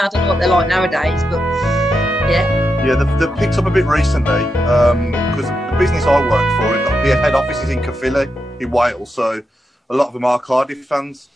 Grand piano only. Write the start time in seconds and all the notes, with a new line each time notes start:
0.14 G#3 B3 E4 B4
0.44 G#3 B3 E4 B4
0.75 G#3 B3 E4 B4
1.03 G#3 B3 E4 B4
1.33 G#3 B3 E4 B4
1.62 G#3 B3 E4 B4
1.91 G#3 B3 E4 B4
2.20 G#3 B3 E4 B4
2.49 A3 C#4 E4 C#5
2.78 A3 C#4 E4 C#5
3.07 A3 C#4 E4 C#5
3.37 A3 C#4 E4 C#5
3.66 A3 C#4 E4 C#5
3.96 A3 C#4 E4 C#5
4.26 A3 C#4 E4 C#5
4.54 G#3 B3 E4 B4
5.13 G#3 B3 E4 B4
5.42 G#3 B3 E4 B4
5.72 G#3 B3 E4 B4
6.01 G#3 B3 E4 B4
6.31 G#3 B3 E4 B4
6.60 G#3 B3 E4 B4
6.90 F#3 B3 D#4 B4
7.48 F#3 B3 D#4 B4
7.77 F#3 B3 D#4 B4
8.06 F#3 B3 D#4 B4
8.36 F#3 B3 D#4 B4
8.64 F#3 B3 D#4 B4
8.93 F#3 B3 D#4 B4
9.22 F#3 B3 D#4 B4